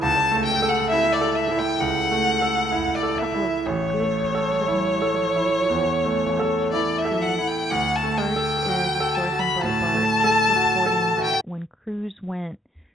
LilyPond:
<<
  \new Staff \with { instrumentName = "Violin" } { \time 4/4 \key a \mixolydian \tempo 4 = 63 a''8 g''16 fis''16 e''16 d''16 e''16 g''16 fis''4~ fis''16 d''16 e''8 | cis''2. d''16 e''16 fis''16 g''16 | fis''16 a''16 g''4 a''16 b''16 a''4.~ a''16 g''16 | }
  \new Staff \with { instrumentName = "Grand piano" } { \time 4/4 \key a \mixolydian \tuplet 3/2 { cis,8 a8 a'8 e'8 a'8 e'8 cis,8 a8 a'8 e'8 a'8 e'8 } | \tuplet 3/2 { a,,8 a8 a'8 e'8 a'8 e'8 e,8 a8 a'8 e'8 a'8 e'8 } | \tuplet 3/2 { d,8 a8 a'8 fis'8 a'8 fis'8 a,8 a8 a'8 fis'8 a'8 fis'8 } | }
>>